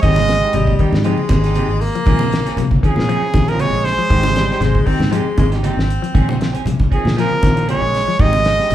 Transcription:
0.02 fingered electric bass G#1, clean electric guitar D#3 C4 D#4 G4, trombone G#3, trumpet D#5, kick, closed hi-hat, high conga, low conga
0.16 clean electric guitar C#3, muted clean electric guitar stroke, snare, high conga
0.28 snare, closed hi-hat
0.42 clean electric guitar D#4 G4
0.53 fingered electric bass G#1, clean electric guitar C3, baritone saxophone G3, muted clean electric guitar stroke, closed hi-hat, high conga, low conga
0.67 kick, high conga
0.79 clean electric guitar D#3 C4 D#4 G4, kick, closed hi-hat
0.92 fingered electric bass G#2, muted clean electric guitar stroke, snare, high conga, low conga
1.04 clean electric guitar F3 C4 D#4 G4, baritone saxophone G#3, closed hi-hat, high conga
1.18 muted clean electric guitar stroke, high conga
1.29 fingered electric bass G#1, clean electric guitar D#3, muted clean electric guitar stroke, kick, closed hi-hat, high conga
1.44 clean electric guitar D#4 G4, snare, closed hi-hat
1.55 clean electric guitar C4 D#4 G4, closed hi-hat, high conga
1.68 fingered electric bass G#1, muted clean electric guitar stroke
1.81 baritone saxophone A#3, muted clean electric guitar stroke, open hi-hat
1.95 clean electric guitar F3, closed hi-hat
2.06 fingered electric bass A#1, clean electric guitar D#3 F3 C4 G#4, muted clean electric guitar stroke, kick, closed hi-hat, high conga, low conga
2.19 clean electric guitar C#3, muted clean electric guitar stroke, high conga
2.32 muted clean electric guitar stroke, snare, closed hi-hat
2.46 clean electric guitar C4 C#4 G#4, snare, closed hi-hat
2.56 fingered electric bass A#1, clean electric guitar C3, muted clean electric guitar stroke, closed hi-hat, high conga, low conga
2.71 kick, high conga
2.83 clean electric guitar D#3 F3 C4 C#4 G#4, trumpet G#4, kick, closed hi-hat
2.87 trombone C#3
2.96 fingered electric bass A#2, muted clean electric guitar stroke, snare, low conga
3.08 clean electric guitar F3 C4 C#4 G#4, closed hi-hat, high conga
3.23 muted clean electric guitar stroke
3.34 fingered electric bass A#1, clean electric guitar D#3, muted clean electric guitar stroke, kick, closed hi-hat, high conga
3.48 trombone F3, clean electric guitar C4 C#4 G#4, trumpet A#4, closed hi-hat
3.59 clean electric guitar F3 C4 C#4 G#4, trombone G#3, trumpet C#5, closed hi-hat, high conga
3.72 fingered electric bass A#1, muted clean electric guitar stroke
3.85 trombone G#3, trumpet C5, muted clean electric guitar stroke, snare, open hi-hat
3.98 clean electric guitar F3
4.09 fingered electric bass G#1, clean electric guitar D#3 C4 D#4 G4, kick, closed hi-hat, high conga, low conga
4.23 clean electric guitar C#3, muted clean electric guitar stroke, high conga
4.35 baritone saxophone G3, muted clean electric guitar stroke, snare, closed hi-hat
4.49 clean electric guitar D#4 G4, snare
4.60 fingered electric bass G#1, clean electric guitar C3, baritone saxophone G#3, muted clean electric guitar stroke, snare, closed hi-hat, high conga, low conga
4.75 kick, high conga
4.86 clean electric guitar D#3 C4 D#4 G4, baritone saxophone C4, kick, open hi-hat
4.99 fingered electric bass G#2, muted clean electric guitar stroke, snare, high conga, low conga
5.12 clean electric guitar F3 C4 D#4 G4, baritone saxophone G#3, closed hi-hat, high conga
5.26 muted clean electric guitar stroke
5.38 fingered electric bass G#1, clean electric guitar D#3, baritone saxophone G#3, muted clean electric guitar stroke, kick, closed hi-hat, high conga
5.52 clean electric guitar D#4 G4, snare, closed hi-hat
5.63 clean electric guitar C4 D#4 G4, baritone saxophone C4, closed hi-hat, high conga
5.77 fingered electric bass G#1, muted clean electric guitar stroke, snare
5.88 muted clean electric guitar stroke, closed hi-hat
6.02 clean electric guitar F3, closed hi-hat
6.14 fingered electric bass A#1, clean electric guitar D#3 C4 C#4 G#4, muted clean electric guitar stroke, kick, closed hi-hat, high conga, low conga
6.29 clean electric guitar C#3, muted clean electric guitar stroke, high conga
6.39 muted clean electric guitar stroke, snare, closed hi-hat
6.53 clean electric guitar C4 C#4 G#4, closed hi-hat
6.65 fingered electric bass A#1, clean electric guitar C3, muted clean electric guitar stroke, closed hi-hat, high conga, low conga
6.80 kick, high conga
6.91 trombone D#3, clean electric guitar F3 C4 C#4 G#4, trumpet G#4, kick, closed hi-hat
7.05 fingered electric bass A#2, muted clean electric guitar stroke, snare, high conga
7.16 clean electric guitar F3 C4 C#4 G#4, trombone F3, trumpet A#4, snare, closed hi-hat, high conga
7.30 muted clean electric guitar stroke, high conga
7.42 fingered electric bass A#1, clean electric guitar D#3, muted clean electric guitar stroke, kick, snare, closed hi-hat, high conga
7.55 clean electric guitar C4 C#4, muted clean electric guitar stroke, closed hi-hat
7.67 clean electric guitar F3 C4 C#4 G#4, trombone G#3, trumpet C#5, closed hi-hat, high conga
7.82 fingered electric bass A#1, muted clean electric guitar stroke
7.93 muted clean electric guitar stroke, snare, open hi-hat
8.08 clean electric guitar F3
8.19 fingered electric bass G#1, clean electric guitar D#3 C4 D#4 G4, trombone G#3, trumpet D#5, kick, closed hi-hat, high conga, low conga
8.33 muted clean electric guitar stroke, high conga
8.45 snare, closed hi-hat
8.58 clean electric guitar D#4 G4, snare
8.70 fingered electric bass G#1, clean electric guitar C3, muted clean electric guitar stroke, closed hi-hat, high conga, low conga

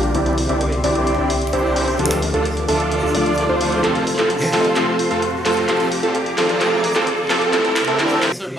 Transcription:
Already playing: sub bass A#1, grand piano D3 F3 A#3 D4 G4, supersaw synth D4 F4 G4, analog synth pad F4 A#4 D5 A#5, analog synth lead G4, riser
0.03 closed hi-hat
0.13 sub bass C2, grand piano D3 G3 C4 E4, supersaw synth C4 D4 E4 G4 D5, analog synth pad G4 E5 C6, analog synth lead D5, closed hi-hat
0.26 closed hi-hat
0.38 open hi-hat
0.49 sub bass C2, supersaw synth C4 D4 E4 G4 D5, analog synth lead D5, closed hi-hat
0.61 closed hi-hat
0.72 closed hi-hat
0.83 sub bass C2, grand piano D3 G3 C4 E4, supersaw synth C4 D4 E4 G4 D5, analog synth lead D5, open hi-hat
0.95 closed hi-hat
1.07 closed hi-hat
1.18 sub bass C2, supersaw synth C4 D4 E4 G4 D5, analog synth lead D5
1.30 open hi-hat
1.42 closed hi-hat
1.53 sub bass C2, supersaw synth C4 D4 E4 G4 C5, analog synth lead C5, closed hi-hat
1.76 open hi-hat
1.88 closed hi-hat
1.98 sub bass D2, grand piano D3 F3 A3 G4, supersaw synth D4 F4 A4, analog synth pad F4 A4 D6, analog synth lead A4, closed hi-hat
2.11 closed hi-hat
2.22 open hi-hat
2.34 sub bass D2, supersaw synth D4 F4 A4, analog synth lead A4, closed hi-hat
2.45 closed hi-hat
2.57 closed hi-hat
2.68 sub bass D2, grand piano D3 F3 A3 E5, supersaw synth D4 F4 A4, analog synth lead A4, open hi-hat
2.80 closed hi-hat
2.92 closed hi-hat
3.03 sub bass D2, supersaw synth D4 F4 A4, analog synth lead A4
3.14 sub bass D2, grand piano D3 F3 A3 F4, supersaw synth D4 F4 D5, analog synth lead D5, open hi-hat
3.26 closed hi-hat
3.38 closed hi-hat
3.49 sub bass D2, supersaw synth D4 F4 C5, analog synth lead C5
3.60 grand piano D3 F3 A3 F4, open hi-hat
3.72 closed hi-hat
3.83 sub bass F1, grand piano C3 F3 A3 F4, supersaw synth C4 F4 A4, analog synth lead A4, analog synth pad C5 C6, clap, closed hi-hat
3.95 closed hi-hat
4.07 open hi-hat
4.18 sub bass F1, supersaw synth C4 F4 A4, analog synth lead A4, clap, closed hi-hat
4.30 closed hi-hat
4.42 closed hi-hat
4.52 sub bass F1, grand piano C3 F3 A3 F4, supersaw synth C4 F4 A4, analog synth lead A4, clap, open hi-hat
4.65 closed hi-hat
4.75 sub bass F1, grand piano C3 F3 A3 F4, supersaw synth C4 F4 A4, analog synth lead A4, clap, closed hi-hat
4.99 open hi-hat
5.11 sub bass F2, supersaw synth C4 F4 A4, analog synth lead A4, closed hi-hat
5.22 closed hi-hat
5.44 sub bass F2, grand piano C3 F3 A3 F4, supersaw synth C4 F4 A4, analog synth lead A4, clap, open hi-hat
5.57 closed hi-hat
5.67 sub bass A#1, grand piano C3 F3 A3 F4, supersaw synth C4 F4 A4, analog synth lead A4, analog synth pad D5 A#5 D6, clap, closed hi-hat
5.80 closed hi-hat
5.92 open hi-hat
6.03 sub bass A#1, supersaw synth C4 F4 A4, analog synth lead A4, closed hi-hat
6.15 closed hi-hat
6.26 closed hi-hat
6.37 sub bass A#1, grand piano C3 F3 A3 F4, supersaw synth C4 F4 A4, analog synth lead A4, clap, open hi-hat
6.49 closed hi-hat
6.60 sub bass A#1, grand piano C3 F3 A3 F4, supersaw synth C4 F4 A4, analog synth lead A4, clap, closed hi-hat
6.84 open hi-hat
6.95 sub bass A#1, supersaw synth C4 F4 A4, analog synth lead A4, clap, closed hi-hat
7.07 closed hi-hat
7.29 sub bass A#1, grand piano C3 F3 A3 F4, supersaw synth C4 F4 A4, analog synth lead A4, clap, open hi-hat
7.42 closed hi-hat
7.52 sub bass C2, grand piano C3 E3 A3 E4, supersaw synth C4 E4 A4, analog synth lead A4, analog synth pad C5 E5 G5, clap, closed hi-hat
7.65 closed hi-hat
7.76 clap, open hi-hat
7.88 sub bass C2, supersaw synth C4 E4 A4, analog synth lead A4, closed hi-hat
7.98 sub bass C2, grand piano C3 E3 A3 E4, supersaw synth C4 E4 A4, analog synth lead A4, clap, closed hi-hat
8.11 closed hi-hat
8.22 clap, open hi-hat

